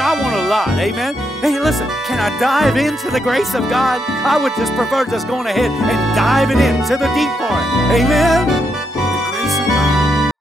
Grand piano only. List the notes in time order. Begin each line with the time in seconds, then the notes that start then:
0.18 D2 D3 G3 B3 G4
0.66 F#2 E3 F#3 A#3 C#4 F#4
1.14 C#2 C#3 E3 A#3 C#4 F#4
1.63 B1 B2 D3 A3 B3 F#4
2.12 F#1 F#2 D3 A3 B3 F#4
2.60 A1 A2 C#3 A3 B3 E4
3.09 E1 E2 C#3 A3 B3 E4
3.41 B1
3.47 C2
3.53 C#2
3.58 D2 D3 F#3 A3 E4
4.08 A1 A2 D3 F#3 A3 E4
4.57 D2 D3 F#3 A3 E4
5.06 A1 A2 D3 F#3 A3 E4
5.56 D2 D3 A3 C#4 F#4
5.78 A1 A2 D3 A3 C#4
5.82 F#4
6.53 D#2 D#3 A3 B3 F#4
7.01 D#2 D#3 A3 B3 F#4
7.49 E2 D3 E3 G3 B3 E4
7.72 B1 B2 D3 G3 B3
7.76 E4
8.46 F#2 D3 F#3 A3 C4 F#4
8.95 F#2 D3 F#3 A3 C4 F#4
9.43 G1 G2 D3 G3 B3 G4
9.66 D2 D3 G3 B3 G4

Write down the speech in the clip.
I want a lot. Amen. Hey, listen, can I dive into the grace of God? I would just prefer just going ahead and diving in to the deep part. Amen. The grace of God.